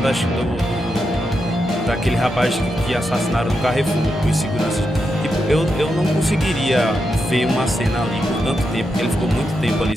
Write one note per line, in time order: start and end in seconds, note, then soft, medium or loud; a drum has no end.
0.00 0.16 A#1 medium
0.00 0.39 A#2 medium
0.00 0.40 F3 loud
0.00 0.40 F3 medium
0.00 0.38 A#3 medium
0.00 0.40 A#3 loud
0.00 0.41 A#3 loud
0.00 0.38 A#4 medium
0.04 0.41 A#2 medium
0.04 0.40 F3 medium
0.04 0.40 A#3 medium
0.21 0.34 A#1 medium
0.21 mid tom loud
0.39 0.52 A#1 medium
0.39 floor tom medium
0.59 0.71 A#1 medium
0.59 0.76 A#2 medium
0.59 0.76 F3 loud
0.59 0.76 A#3 medium
0.59 0.77 F5 loud
0.59 kick loud
0.59 open hi-hat medium
0.77 0.88 A#1 medium
0.77 0.93 A#2 medium
0.77 0.94 F3 medium
0.77 0.96 G#5 medium
0.94 1.06 A#1 loud
0.94 1.11 A#2 medium
0.94 1.11 F3 medium
0.94 1.12 F5 medium
0.94 snare loud
0.94 open hi-hat medium
1.13 1.25 A#1 medium
1.13 1.29 A#2 loud
1.13 1.30 F3 medium
1.13 1.31 A#3 loud
1.13 1.31 F5 medium
1.13 kick medium
1.30 1.43 A#1 medium
1.30 1.47 A#2 medium
1.30 1.48 F3 medium
1.30 1.49 G#5 medium
1.30 kick loud
1.30 open hi-hat medium
1.48 1.60 A#1 medium
1.48 1.65 A#2 medium
1.48 1.66 F3 medium
1.48 1.68 F5 medium
1.66 1.79 A#1 medium
1.66 1.83 A#2 medium
1.66 1.84 F3 medium
1.66 1.85 A#3 loud
1.66 1.87 F5 medium
1.66 snare loud
1.66 open hi-hat medium
1.84 1.98 A#1 medium
1.84 2.02 A#2 medium
1.84 2.02 F3 medium
1.84 2.04 G#5 medium
1.84 kick medium
2.03 2.16 A#1 medium
2.03 2.20 A#2 medium
2.03 2.20 F3 medium
2.03 3.49 A#3 loud
2.03 2.22 F5 medium
2.03 kick loud
2.03 open hi-hat medium
2.21 2.35 A#1 medium
2.21 2.39 A#2 medium
2.21 2.39 F3 medium
2.21 2.39 A#3 loud
2.21 3.28 D5 loud
2.40 2.63 A#1 medium
2.40 2.57 A#2 medium
2.40 2.57 F3 medium
2.40 snare loud
2.40 open hi-hat medium
2.59 2.75 A#2 medium
2.59 2.75 F3 medium
2.59 kick medium
2.77 2.89 A#1 loud
2.77 2.94 A#2 loud
2.77 2.94 F3 loud
2.77 2.95 A#3 loud
2.77 kick loud
2.77 open hi-hat medium
2.95 3.06 F1 medium
2.95 3.12 A#2 medium
2.95 3.12 F3 medium
3.13 3.25 A#1 medium
3.13 3.30 A#2 medium
3.13 3.31 F3 medium
3.13 snare loud
3.13 open hi-hat medium
3.32 3.43 A#1 medium
3.32 3.48 A#2 medium
3.32 3.48 F3 medium
3.32 kick medium
3.50 3.61 G#1 medium
3.50 3.67 G#2 medium
3.50 3.67 D#3 loud
3.50 3.67 G#3 loud
3.50 3.68 G#5 loud
3.50 kick loud
3.50 open hi-hat medium
3.68 3.79 G#1 medium
3.68 3.85 G#2 medium
3.68 3.85 D#3 medium
3.68 3.85 D#5 medium
3.85 3.97 G#1 medium
3.85 4.03 G#2 medium
3.85 4.03 D#3 medium
3.85 4.03 G#5 medium
3.85 snare loud
3.85 open hi-hat medium
4.04 4.16 G#1 medium
4.04 4.21 G#2 medium
4.04 4.21 D#3 loud
4.04 4.22 G#3 loud
4.04 4.22 D#5 loud
4.04 kick medium
4.22 4.34 G#1 medium
4.22 4.39 G#2 medium
4.22 4.39 D#3 medium
4.22 4.40 G#5 loud
4.22 kick loud
4.22 open hi-hat medium
4.40 4.52 G#1 medium
4.40 4.57 G#2 medium
4.40 4.57 D#3 medium
4.40 4.58 D#5 medium
4.58 4.70 G#1 medium
4.58 4.76 G#2 medium
4.58 4.76 D#3 medium
4.58 4.76 G#3 loud
4.58 5.65 C5 loud
4.58 snare loud
4.58 open hi-hat medium
4.77 4.89 G#1 medium
4.77 4.93 G#2 medium
4.77 4.94 D#3 medium
4.77 kick medium
4.95 5.07 G#1 medium
4.95 5.12 G#2 medium
4.95 5.12 D#3 medium
4.95 6.41 G#3 loud
4.95 kick loud
4.95 open hi-hat medium
5.11 5.23 G#1 medium
5.11 5.31 G#2 medium
5.11 5.31 D#3 medium
5.16 5.32 G#3 medium
5.30 5.54 G#1 medium
5.30 5.48 G#2 medium
5.30 5.49 D#3 medium
5.30 snare loud
5.30 open hi-hat medium
5.50 5.66 G#2 medium
5.50 5.67 D#3 medium
5.50 kick medium
5.67 5.79 G#1 medium
5.67 5.85 G#2 loud
5.67 5.85 D#3 medium
5.67 5.86 G#3 loud
5.67 kick loud
5.67 open hi-hat medium
5.84 5.96 D#2 medium
5.84 6.02 G#2 medium
5.84 6.02 D#3 medium
5.84 6.22 D#5 loud
6.03 6.15 G#1 medium
6.03 6.20 G#2 medium
6.03 6.21 D#3 medium
6.03 snare loud
6.03 open hi-hat medium
6.22 6.34 A1 medium
6.22 6.39 G#2 medium
6.22 6.39 D#3 medium
6.22 6.40 A#4 loud
6.22 kick medium
6.40 6.52 A#1 medium
6.40 6.58 A#2 loud
6.40 6.58 F3 loud
6.40 6.58 A#3 medium
6.40 6.58 C#5 medium
6.40 kick loud
6.40 crash loud
6.58 6.70 A#1 medium
6.58 6.75 A#2 medium
6.58 6.76 F3 medium
6.58 6.77 F5 loud
6.76 6.88 A#1 loud
6.76 6.93 A#2 medium
6.76 6.93 F3 medium
6.76 6.94 C#5 medium
6.76 snare loud
6.76 open hi-hat medium
6.94 7.06 A#1 medium
6.94 7.10 A#2 medium
6.94 7.11 F3 loud
6.94 7.12 A#3 loud
6.94 7.12 F5 medium
6.94 kick medium
7.10 7.24 A#1 medium
7.10 7.28 A#2 medium
7.10 7.29 F3 medium
7.10 7.29 G#5 medium
7.10 kick loud
7.10 open hi-hat medium
7.30 7.42 A#1 medium
7.30 7.46 A#2 medium
7.30 7.47 F3 medium
7.30 7.48 F5 medium
7.47 7.60 A#1 medium
7.47 7.65 A#2 medium
7.47 7.66 F3 medium
7.47 7.66 A#3 medium
7.47 7.66 G#5 medium
7.47 snare loud
7.47 open hi-hat medium
7.51 7.67 A#2 medium
7.51 7.68 A#3 loud
7.66 7.78 A#1 medium
7.66 7.83 A#2 medium
7.66 7.83 F3 medium
7.66 7.84 A#5 loud
7.66 kick medium
7.84 7.97 A#1 medium
7.84 8.01 A#2 medium
7.84 8.01 F3 medium
7.84 9.31 A#3 loud
7.84 8.02 G#5 loud
7.84 kick loud
7.84 open hi-hat medium
8.02 8.15 A#1 medium
8.02 8.20 A#2 loud
8.02 8.20 F3 medium
8.02 8.21 A#3 loud
8.02 8.20 A#5 loud
8.20 8.44 A#1 loud
8.20 8.38 A#2 medium
8.20 8.38 F3 medium
8.20 8.38 C#6 medium
8.20 snare loud
8.20 open hi-hat medium
8.38 8.56 A#2 medium
8.38 8.56 F3 medium
8.38 8.57 D6 loud
8.38 kick medium
8.57 8.69 A#1 loud
8.57 8.74 A#2 loud
8.57 8.75 F3 loud
8.57 8.75 A#3 loud
8.57 kick loud
8.57 open hi-hat medium
8.75 8.87 F1 medium
8.75 8.92 A#2 medium
8.75 8.92 F3 medium
8.93 9.05 A#1 medium
8.93 9.10 A#2 medium
8.93 9.10 F3 medium
8.93 snare loud
8.93 open hi-hat medium
9.11 9.24 G1 medium
9.11 9.28 A#2 medium
9.11 9.28 F3 medium
9.11 kick medium
9.29 9.42 G#1 loud
9.29 9.47 G#2 medium
9.29 9.47 D#3 loud
9.29 9.47 G#3 loud
9.29 kick loud
9.29 open hi-hat medium
9.47 9.59 G#1 medium
9.47 9.64 G#2 medium
9.47 9.63 D#3 medium
9.65 9.78 G#1 medium
9.65 9.82 G#2 medium
9.65 9.82 D#3 medium
9.65 9.85 D6 medium
9.65 snare loud
9.65 open hi-hat medium
9.83 9.93 G#1 medium
9.83 9.93 G#2 medium
9.83 9.93 D#3 loud
9.83 9.93 G#3 loud
9.83 kick medium